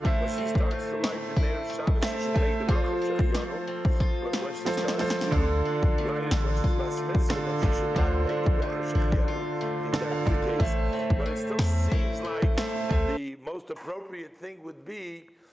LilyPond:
<<
  \new Staff \with { instrumentName = "Grand piano" } { \time 4/4 \key d \minor \tempo 4 = 91 << { r1 | r1 | r1 | r2. a''16 f''16 d''8 |
r1 | } \\ { <a a' c'' e''>4. r4. <a a' c'' e''>8 <a a' c'' e''>8 | <f f' a' c''>4. r4. <f f' a' c''>8 <f f' a' c''>8 | <d d' f' a'>4. r4. <d d' f' a'>8 <d d' f' a'>8 | <d d' f' c''>4. r4. <d d' f' a'>8 <d d' f' a'>8 |
<a a' c'' e''>4. r4. <a a' c'' e''>8 <a a' c'' e''>8 | } >> }
  \new Staff \with { instrumentName = "Steel-string acoustic guitar" } { \time 4/4 \key d \minor <a, e'>8 c'8 a8 c'8 e'8 a8 e'8 a8 | <f f'>8 c'8 a8 c'8 f'8 a8 f'8 a8 | <d f'>8 d'8 a8 d'8 f'8 a8 f'8 a8 | <d f'>8 d'8 a8 d'8 f'8 a8 f'8 a8 |
<a, e'>8 c'8 a8 c'8 e'8 a8 e'8 a8 | }
  \new Staff \with { instrumentName = "Sub bass" } { \clef bass \time 4/4 \key d \minor r1 | r1 | d,8 r16 bes,,16 r8 a,,8 r4. g,,16 r16 | d,8 r16 bes,,16 r8 a,,8 r4. g,,16 r16 |
a,,8 r16 a,,16 r8 e,8 r4. d,16 r16 | }
  \new DrumStaff \with { instrumentName = "Drums" } \drummode { \time 4/4 bd8. bd16 r8 sn8 bd8. bd16 <ss sn>8 bd8 | bd8. bd16 sn8. bd16 bd8 sn8 \tuplet 3/2 { sn16 sn16 sn16 sn16 sn16 sn16 } | bd8. bd16 r8 sn8 bd8. bd16 <ss sn>8 bd8 | bd8. bd16 r8. bd16 r4 <ss sn>8 bd8 |
bd8. bd16 r8 sn8 bd8. bd16 <ss sn>8 bd8 | }
>>